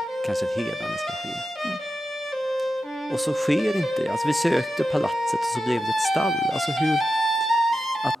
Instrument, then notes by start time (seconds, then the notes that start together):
violin
0.10 C5
0.58 D5
0.82 D#5
1.07 F5
1.58 D#5
1.82 D5
2.32 C5
2.85 D4
3.10 C5
3.58 D5
3.83 C5
4.08 A#4
4.56 D5
4.80 C5
5.04 A#4
5.55 A4
5.80 A5
6.04 G5
6.53 F5
6.77 G5
7.00 A5
7.49 A#5
7.72 C6
7.98 A5